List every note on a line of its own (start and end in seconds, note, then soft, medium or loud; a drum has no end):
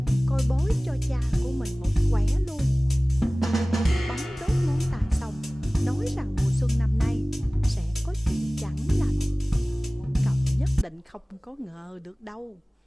0.07 0.67 C2 medium
0.07 kick soft
0.07 open hi-hat soft
0.39 closed hi-hat medium
0.59 open hi-hat soft
0.70 1.30 B1 medium
0.70 kick soft
0.70 open hi-hat soft
1.02 closed hi-hat soft
1.22 open hi-hat soft
1.33 1.81 A#1 medium
1.33 kick soft
1.33 open hi-hat soft
1.65 closed hi-hat medium
1.84 1.95 G#1 medium
1.84 open hi-hat soft
1.96 2.44 G1 medium
1.96 kick soft
1.96 open hi-hat soft
2.28 closed hi-hat medium
2.47 muted upright bass stroke soft
2.47 open hi-hat soft
2.59 3.19 C2 medium
2.59 kick soft
2.59 open hi-hat soft
2.90 closed hi-hat medium
3.10 open hi-hat soft
3.22 3.82 F2 medium
3.22 high tom soft
3.42 snare medium
3.53 snare medium
3.73 snare medium
3.85 4.33 A#1 medium
3.85 kick medium
3.85 crash medium
4.17 closed hi-hat medium
4.37 muted upright bass stroke soft
4.37 open hi-hat soft
4.48 4.87 F1 medium
4.48 kick soft
4.48 open hi-hat soft
4.80 closed hi-hat medium
4.91 5.00 D2 medium
5.01 5.11 A2 medium
5.11 5.59 D2 medium
5.11 kick soft
5.11 open hi-hat soft
5.43 closed hi-hat medium
5.63 5.74 G#1 medium
5.63 open hi-hat soft
5.75 6.35 G1 medium
5.75 kick soft
5.75 open hi-hat soft
6.06 closed hi-hat soft
6.37 6.97 C2 medium
6.37 kick soft
6.37 open hi-hat soft
6.69 closed hi-hat medium
7.00 7.39 G1 medium
7.00 kick soft
7.00 open hi-hat soft
7.33 closed hi-hat soft
7.43 7.52 A#1 medium
7.53 7.63 G#1 medium
7.63 8.23 A1 medium
7.63 kick soft
7.63 open hi-hat soft
7.95 closed hi-hat medium
8.14 open hi-hat soft
8.26 8.86 D2 medium
8.26 kick soft
8.26 open hi-hat soft
8.57 closed hi-hat medium
8.77 open hi-hat soft
8.89 9.49 G1 medium
8.89 kick soft
8.89 open hi-hat soft
9.21 closed hi-hat medium
9.40 open hi-hat soft
9.52 10.00 A#1 medium
9.52 kick soft
9.52 open hi-hat soft
9.84 closed hi-hat soft
10.04 10.15 C#2 medium
10.15 10.75 C2 medium
10.15 kick soft
10.15 open hi-hat soft
10.46 closed hi-hat medium
10.66 open hi-hat soft
10.78 10.82 B1 medium
10.78 kick soft
10.78 open hi-hat soft